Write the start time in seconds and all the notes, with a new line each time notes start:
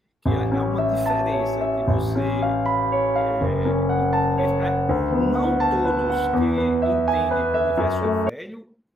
0.26 A1
0.52 C#4
0.78 E5
1.06 A5
1.32 C#5
1.61 E5
1.88 A1
2.15 C#4
2.42 F5
2.66 B5
2.92 C#5
3.16 F5
3.41 F#1
3.65 C#4
3.89 F#5
4.13 A5
4.38 C#5
4.63 F#5
4.89 D2
5.12 B3
5.35 F#5
5.60 A5
5.85 B4
6.10 F#5
6.33 E2
6.57 B3
6.82 E5
7.08 G#5
7.31 B4
7.54 E5
7.77 F#2
8.02 A3